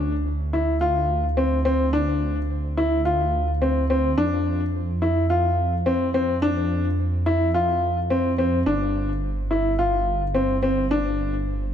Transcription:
Already playing: detuned saw bass D2, upright piano D4
0.53 upright piano E4
0.81 upright piano F4
1.37 upright piano C4
1.65 upright piano C4
1.93 upright piano D4
2.77 upright piano E4
3.05 upright piano F4
3.62 upright piano C4
3.90 upright piano C4
4.18 detuned saw bass F2, upright piano D4
5.02 upright piano E4
5.30 upright piano F4
5.86 upright piano C4
6.14 upright piano C4
6.42 upright piano D4
7.26 upright piano E4
7.54 upright piano F4
8.10 upright piano C4
8.38 upright piano C4
8.66 detuned saw bass G1, upright piano D4
9.51 upright piano E4
9.79 upright piano F4
10.35 upright piano C4
10.63 upright piano C4
10.91 upright piano D4

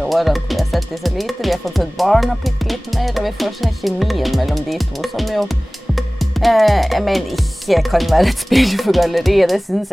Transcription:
0.12 open hi-hat
0.27 808-style bass F#1, cross-stick
0.35 cross-stick, closed hi-hat
0.50 808-style bass G#2, snare
0.59 808-style bass G#1, open hi-hat
0.74 kick
0.82 closed hi-hat
0.97 closed hi-hat
1.06 kick, open hi-hat
1.20 closed hi-hat
1.29 cross-stick, closed hi-hat
1.44 kick, snare
1.52 open hi-hat
1.67 closed hi-hat
1.76 808-style bass G1, kick, closed hi-hat
1.99 open hi-hat
2.14 808-style bass F1
2.23 cross-stick, closed hi-hat
2.38 808-style bass G2
2.46 808-style bass G1, open hi-hat
2.61 kick
2.70 snare, closed hi-hat
2.85 closed hi-hat
2.93 808-style bass G1, open hi-hat
3.08 closed hi-hat
3.16 cross-stick, closed hi-hat
3.40 snare, open hi-hat
3.55 closed hi-hat
3.63 808-style bass D2, kick, closed hi-hat
3.87 open hi-hat
4.02 808-style bass C2, cross-stick
4.10 cross-stick, closed hi-hat
4.25 808-style bass D1, snare
4.34 808-style bass D2, open hi-hat
4.48 kick
4.57 closed hi-hat
4.72 closed hi-hat
4.80 kick, open hi-hat
4.95 closed hi-hat
5.04 cross-stick, closed hi-hat
5.19 kick, snare
5.27 open hi-hat
5.42 closed hi-hat
5.51 808-style bass C2, kick, closed hi-hat
5.74 open hi-hat
5.89 808-style bass A#1
5.98 cross-stick, closed hi-hat
6.13 808-style bass G1
6.21 808-style bass C2, open hi-hat
6.36 kick
6.45 snare, closed hi-hat
6.60 closed hi-hat
6.68 808-style bass C2, open hi-hat
6.83 closed hi-hat
6.91 cross-stick, closed hi-hat
7.15 snare, open hi-hat
7.30 closed hi-hat
7.38 808-style bass G#1, kick, closed hi-hat
7.62 open hi-hat
7.77 808-style bass F#1, cross-stick
7.85 cross-stick, closed hi-hat
8.00 808-style bass G#2, snare
8.09 808-style bass G#1, open hi-hat
8.24 kick
8.32 closed hi-hat
8.47 closed hi-hat
8.55 kick, open hi-hat
8.70 closed hi-hat
8.79 cross-stick, closed hi-hat
8.94 kick, snare
9.02 open hi-hat
9.17 closed hi-hat
9.26 808-style bass G1, kick, closed hi-hat
9.49 open hi-hat

